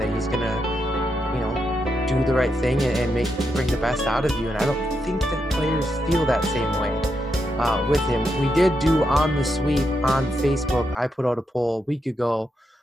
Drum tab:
HH |------------|------------|x-x-x-x-x-x-|x-x-x-x-x-x-|
SD |------------|------oo-ooo|------o-----|------o-----|
BD |------------|------------|o---o-----o-|o---o-----o-|

HH |x-x-x-x-x-x-|x-x-x-x-x-x-|
SD |----o-o-----|----o-o-----|
BD |o---o-----o-|o---o-----o-|